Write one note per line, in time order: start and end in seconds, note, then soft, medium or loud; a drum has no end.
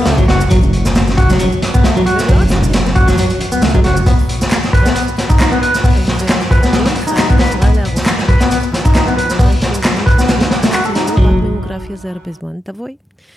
0.06 0.23 C#2 loud
0.06 0.16 A3 loud
0.06 snare loud
0.06 closed hi-hat medium
0.06 shaker medium
0.18 0.23 F#3 loud
0.18 kick medium
0.18 muted conga medium
0.18 high conga loud
0.18 shaker soft
0.28 0.45 F#1 loud
0.28 0.40 F#4 medium
0.28 snare medium
0.28 closed hi-hat medium
0.41 shaker medium
0.51 1.36 F#1 loud
0.51 0.57 F#3 loud
0.51 kick loud
0.51 closed hi-hat medium
0.51 shaker medium
0.63 muted conga soft
0.63 high conga medium
0.63 shaker soft
0.73 closed hi-hat medium
0.85 snare medium
0.85 muted conga medium
0.85 low conga medium
0.85 shaker medium
0.95 snare loud
0.95 closed hi-hat medium
0.95 high conga medium
0.95 shaker medium
1.07 snare medium
1.07 shaker soft
1.17 1.29 F#4 medium
1.17 kick loud
1.17 closed hi-hat medium
1.29 1.39 F#3 loud
1.29 snare medium
1.29 high conga medium
1.29 low conga medium
1.29 shaker medium
1.39 1.49 F#1 loud
1.39 1.46 F#3 loud
1.39 closed hi-hat medium
1.39 shaker medium
1.52 shaker soft
1.62 snare soft
1.62 closed hi-hat medium
1.62 high conga medium
1.74 1.83 B3 medium
1.74 kick medium
1.74 shaker medium
1.84 1.94 A3 loud
1.84 snare loud
1.84 closed hi-hat medium
1.84 shaker medium
1.96 2.01 F#3 loud
1.96 high conga loud
1.96 shaker soft
2.06 2.18 F#4 medium
2.06 closed hi-hat medium
2.19 snare soft
2.19 shaker medium
2.28 3.14 F#1 loud
2.28 2.35 F#3 loud
2.28 kick loud
2.28 open hi-hat medium
2.28 shaker medium
2.41 muted conga medium
2.41 high conga medium
2.41 shaker soft
2.50 snare medium
2.50 closed hi-hat medium
2.62 muted conga soft
2.62 low conga loud
2.62 shaker medium
2.73 snare loud
2.73 closed hi-hat medium
2.73 high conga medium
2.73 shaker medium
2.86 snare soft
2.86 shaker soft
2.95 3.07 F#4 medium
2.95 kick medium
2.95 closed hi-hat medium
3.07 3.16 F#3 loud
3.07 snare soft
3.07 high conga medium
3.07 low conga medium
3.07 shaker medium
3.18 3.24 F#3 loud
3.18 closed hi-hat medium
3.18 shaker medium
3.30 closed hi-hat soft
3.30 shaker soft
3.39 closed hi-hat medium
3.39 muted conga medium
3.39 high conga medium
3.52 3.60 C#2 soft
3.52 3.61 B3 medium
3.52 shaker medium
3.62 3.79 C#2 loud
3.62 3.72 A3 medium
3.62 snare loud
3.62 closed hi-hat medium
3.62 shaker medium
3.74 3.79 F#3 loud
3.74 kick loud
3.74 muted conga medium
3.74 high conga loud
3.74 shaker soft
3.84 4.01 F#1 loud
3.84 3.96 F#4 medium
3.84 snare soft
3.84 closed hi-hat medium
3.97 shaker medium
4.06 4.13 B3 loud
4.06 kick loud
4.06 closed hi-hat medium
4.06 shaker medium
4.19 shaker soft
4.29 closed hi-hat medium
4.41 snare medium
4.41 shaker medium
4.51 snare loud
4.51 clap loud
4.51 closed hi-hat medium
4.51 shaker medium
4.63 snare medium
4.63 shaker soft
4.73 4.85 B4 medium
4.73 kick medium
4.73 closed hi-hat medium
4.85 4.94 B3 loud
4.85 snare medium
4.85 shaker medium
4.95 5.01 B3 loud
4.95 closed hi-hat medium
4.95 shaker soft
5.08 shaker soft
5.18 snare soft
5.18 closed hi-hat medium
5.29 5.38 D#4 medium
5.29 kick medium
5.29 shaker medium
5.39 5.50 D#4 loud
5.39 snare loud
5.39 clap loud
5.39 closed hi-hat medium
5.39 shaker soft
5.52 5.57 B3 loud
5.52 shaker soft
5.62 5.73 B4 medium
5.62 closed hi-hat medium
5.74 snare soft
5.74 shaker medium
5.84 5.90 B3 loud
5.84 kick loud
5.84 open hi-hat medium
5.84 shaker medium
5.97 shaker soft
6.07 snare medium
6.07 closed hi-hat medium
6.19 shaker medium
6.28 snare loud
6.28 clap loud
6.28 closed hi-hat medium
6.28 shaker soft
6.41 snare soft
6.41 shaker soft
6.51 6.62 B4 medium
6.51 kick loud
6.51 closed hi-hat medium
6.63 6.71 B3 loud
6.63 snare soft
6.63 shaker medium
6.73 6.79 B3 loud
6.73 snare loud
6.73 closed hi-hat medium
6.73 shaker soft
6.85 snare loud
6.85 closed hi-hat medium
6.85 shaker soft
6.96 closed hi-hat medium
7.07 7.16 D#4 medium
7.07 shaker medium
7.17 7.28 D#4 loud
7.17 snare loud
7.17 clap loud
7.17 closed hi-hat medium
7.17 shaker soft
7.30 7.35 B3 loud
7.30 kick medium
7.30 shaker soft
7.39 7.51 B4 medium
7.39 snare loud
7.39 closed hi-hat medium
7.52 shaker medium
7.62 7.68 B3 loud
7.62 kick loud
7.62 closed hi-hat loud
7.62 shaker medium
7.74 shaker soft
7.85 closed hi-hat medium
7.96 snare soft
7.96 shaker medium
8.06 snare loud
8.06 clap loud
8.06 closed hi-hat medium
8.06 shaker soft
8.19 snare medium
8.19 shaker soft
8.28 8.40 B4 medium
8.28 kick medium
8.28 closed hi-hat medium
8.40 8.49 B3 loud
8.40 snare medium
8.40 shaker medium
8.50 8.57 B3 loud
8.50 closed hi-hat medium
8.50 shaker medium
8.63 shaker soft
8.74 snare soft
8.74 closed hi-hat medium
8.85 8.94 D#4 medium
8.85 kick medium
8.85 shaker medium
8.95 9.05 D#4 loud
8.95 snare loud
8.95 clap loud
8.95 closed hi-hat medium
8.95 shaker soft
9.07 9.12 B3 loud
9.07 shaker soft
9.17 9.29 B4 medium
9.17 closed hi-hat medium
9.30 snare soft
9.30 shaker medium
9.39 9.46 B3 loud
9.39 kick loud
9.39 open hi-hat medium
9.39 shaker medium
9.52 shaker soft
9.62 snare medium
9.62 closed hi-hat medium
9.74 shaker medium
9.84 snare loud
9.84 clap loud
9.84 closed hi-hat medium
9.84 shaker medium
9.96 snare soft
9.96 shaker soft
10.06 10.18 B4 medium
10.06 kick loud
10.06 closed hi-hat medium
10.18 10.27 B3 loud
10.18 snare soft
10.18 shaker medium
10.28 10.35 B3 loud
10.28 snare loud
10.28 closed hi-hat medium
10.28 shaker medium
10.40 snare loud
10.40 closed hi-hat medium
10.40 shaker soft
10.51 snare loud
10.51 closed hi-hat medium
10.63 10.71 A3 medium
10.63 snare loud
10.63 closed hi-hat medium
10.63 shaker medium
10.73 10.85 F#4 medium
10.73 clap loud
10.73 closed hi-hat medium
10.73 shaker medium
10.85 10.90 A4 medium
10.85 shaker soft
10.95 11.06 D#4 medium
10.95 snare soft
10.95 closed hi-hat medium
11.07 11.16 D#4 medium
11.07 shaker medium
11.17 11.38 F#1 medium
11.17 11.38 F#3 medium
11.17 kick loud